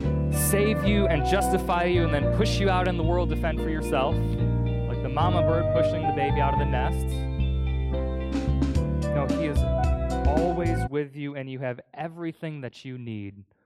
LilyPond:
<<
  \new Staff \with { instrumentName = "Soft synth lead" } { \time 4/4 \key d \mixolydian \tempo 4 = 110 r8 d''4 e''8 fis''4 r8 d''8~ | d''4 r2. | r4. ees''8 ees''4 g''8 a''8~ | a''8 r2. r8 |
r8 d''4 e''16. fis''32 e''8 fis''4 fis''8 | }
  \new Staff \with { instrumentName = "Clean electric guitar" } { \time 4/4 \key d \mixolydian d8 fis'8 c'8 b'8 fis'8 c'8 fis'8 c'8 | bes,8 f'8 d'8 bes'8 f'8 d'8 f'8 d'8 | bes,8 g'8 d'8 bes'8 g'8 d'8 g'8 d'8 | c8 g'8 c'8 a'8 g'8 c'8 g'8 c'8 |
d8 fis'8 c'8 b'8 fis'8 c'8 fis'8 c'8 | }
  \new Staff \with { instrumentName = "Synth keys" } { \time 4/4 \key d \mixolydian <fis c' e' b'>4~ <fis c' e' b'>16 r4 r16 <fis c' e' b'>4 r8 | <aes d' f' bes'>4~ <aes d' f' bes'>16 r4 r16 <aes d' f' bes'>4 r8 | <g d' ees' bes'>4~ <g d' ees' bes'>16 r4 r16 <g d' ees' bes'>4 r8 | <g c' e' a'>4~ <g c' e' a'>16 r4 r16 <g c' e' c''>4 r8 |
<f fis c' e' b'>4~ <f fis c' e' b'>16 r4 r16 <fis c' e' b'>4 r8 | }
  \new Staff \with { instrumentName = "Fingered electric bass" } { \clef bass \time 4/4 \key d \mixolydian d,4. b,,2 a,,8 | bes,,4. bes,,2 a,,8 | bes,,4. g,,2 b,,8 | c,4. c,2 des,8 |
d,4. b,,2 a,,8 | }
  \new DrumStaff \with { instrumentName = "Drums" } \drummode { \time 4/4 r4 r4 r4 r4 | r4 r4 r4 r4 | r4 r4 r4 r4 | r4 r4 r4 r16 sn8 sn16 |
<hh bd>8 hh8 <hh sn>8 <hh bd>8 <hh bd>8 hh16 <bd sn>16 <hh sn>8 hh8 | }
>>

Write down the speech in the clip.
save you and justify you and then push you out in the world to fend for yourself, like the mama bird pushing the baby out of the nest. No, He is always with you, and you have everything that you need